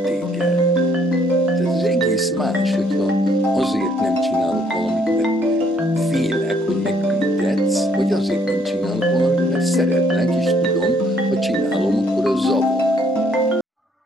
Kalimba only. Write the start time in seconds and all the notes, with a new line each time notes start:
Already playing: B4
0.05 D5
0.22 F3
0.40 C5
0.58 C5
0.76 C4
1.11 C4
1.30 C5
1.65 F4
1.83 C5
2.02 A4
2.37 G3
2.55 D5
2.73 D5
2.90 D4
3.26 D4
3.44 G5
3.80 C4
3.98 G5
4.16 E5
4.34 G5
4.52 A3
4.70 E5
4.88 E5
5.07 E4
5.42 E4
5.61 B4
5.96 E3
6.14 B4
6.32 G4
6.50 B4
6.68 G3
6.86 D5
7.03 D5
7.21 D4
7.57 D4
7.75 D5
8.12 G4
8.30 D5
8.48 B4
8.66 D5
8.83 F3
9.01 C5
9.20 C5
9.38 C4
9.74 C4
9.92 C5
10.28 F4
10.46 C5
10.64 A4
10.82 C5
11.00 G3
11.18 B4
11.53 D4
11.71 E5
11.89 D4
12.07 E5
12.43 C4
12.62 G5
12.79 E5
12.97 F5
13.16 A3
13.34 C5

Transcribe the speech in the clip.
téged. Tehát az egész más, hogyha azért nem csinálok valamit, mert félek, hogy megbüntetsz, vagy azért nem csinálok valamit, mert szeretlek, és tudom, ha csinálom, akkor az zavar.